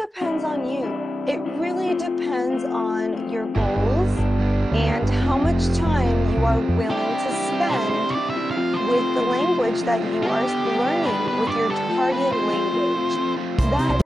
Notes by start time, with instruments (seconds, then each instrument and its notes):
0.21 clean electric guitar C3 E3 G3 D4 E4
0.82 clean electric guitar C3 E3 G3 D4 E4
1.45 clean electric guitar C3 E3 G3 D4 E4
1.87 clean electric guitar F3 A3 C4 F4
2.50 clean electric guitar F3 A3 C4 F4
3.14 clean electric guitar F3 A3 C4 F4
3.54 picked electric bass G1, clean electric guitar G2 D3 G3 B3 D4
3.76 picked electric bass G1
4.16 picked electric bass G1, clean electric guitar G2 D3 G3 B3 D4
4.39 overdriven electric guitar G2 D3 G3 B3 D4
4.72 picked electric bass D2
4.79 clean electric guitar G2 D3 G3 B3 D4
5.02 picked electric bass G1
5.21 picked electric bass F1, clean electric guitar F2 C3 F3 A3 C4
5.44 picked electric bass F1
5.85 picked electric bass F1, clean electric guitar F2 C3 F3 A3 C4
6.05 overdriven electric guitar F2 C3 F3 A3 C4
6.37 picked electric bass C2
6.46 clean electric guitar F2 C3 F3 A3 C4
6.69 picked electric bass F2
6.88 clean electric guitar C3 E3 G3 D4 E4, overdriven electric guitar C4, lead electric guitar G4
7.10 clean electric guitar C3 E3 G3 D4 E4, overdriven electric guitar C4
7.31 clean electric guitar C3 E3 G3 D4 E4, overdriven electric guitar C4
7.50 clean electric guitar C3 E3 G3 D4 E4, overdriven electric guitar C4
7.69 clean electric guitar C3 E3 G3 D4 E4, lead electric guitar C5
7.74 overdriven electric guitar C4
7.90 clean electric guitar C3 E3 G3, lead electric guitar C5
7.94 overdriven electric guitar C4, clean electric guitar D4 E4
8.10 lead electric guitar D5
8.15 clean electric guitar C3 E3 G3 D4 E4, overdriven electric guitar C4
8.30 lead electric guitar E5
8.35 clean electric guitar C3 E3 G3 D4 E4, overdriven electric guitar C4
8.51 lead electric guitar F5
8.56 overdriven electric guitar F2 C3, clean electric guitar F3 A3 C4 F4
8.74 overdriven electric guitar F2 C3, clean electric guitar F3 A3, lead electric guitar C5
8.78 clean electric guitar C4 F4
8.97 overdriven electric guitar F2 C3, clean electric guitar F3 A3 C4 F4
9.18 overdriven electric guitar F2 C3, clean electric guitar F3 A3 C4 F4
9.39 overdriven electric guitar F2 C3, clean electric guitar F3 A3 C4 F4
9.58 overdriven electric guitar F2 C3, clean electric guitar F3 A3
9.62 clean electric guitar C4 F4
9.80 overdriven electric guitar F2 C3, clean electric guitar F3 A3 C4 F4
10.00 overdriven electric guitar F2 C3, clean electric guitar F3 A3
10.05 clean electric guitar C4 F4
10.23 overdriven electric guitar G2 D3, clean electric guitar G3 B3 D4 G4, lead electric guitar G4
10.43 overdriven electric guitar G2 D3, clean electric guitar G3 B3 D4 G4
10.64 overdriven electric guitar G2 D3, clean electric guitar G3 B3 D4 G4
10.85 overdriven electric guitar G2 D3, clean electric guitar G3 B3 D4 G4
11.06 overdriven electric guitar G2 D3, clean electric guitar G3 B3 D4 G4, lead electric guitar B4
11.27 overdriven electric guitar G2 D3, clean electric guitar G3 B3 D4 G4, lead electric guitar B4
11.47 overdriven electric guitar G2 D3, clean electric guitar G3 B3 D4 G4, lead electric guitar D5
11.67 overdriven electric guitar G2 D3, clean electric guitar G3 B3 D4 G4, lead electric guitar A4
11.89 clean electric guitar F3 A3 C4 F4
12.11 clean electric guitar F3 A3 C4 F4, lead electric guitar B4
12.31 clean electric guitar F3 A3 C4 F4, lead electric guitar C5
12.52 clean electric guitar F3 A3 C4 F4
12.73 clean electric guitar F3 A3 C4 F4
12.95 clean electric guitar F3 A3 C4 F4
13.15 clean electric guitar F3 A3 C4 F4
13.36 clean electric guitar F3 A3 C4 F4
13.59 picked electric bass C2, clean electric guitar C3 E3 G3 D4 E4, overdriven electric guitar C4, lead electric guitar C5, kick, closed hi-hat
13.78 clean electric guitar C3 E3 G3 D4 E4, picked electric bass C3, overdriven electric guitar C4, closed hi-hat
13.89 picked electric bass C2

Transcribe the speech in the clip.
depends on you. It really depends on your goals and how much time you are willing to spend with the language that you are learning, with your target language. That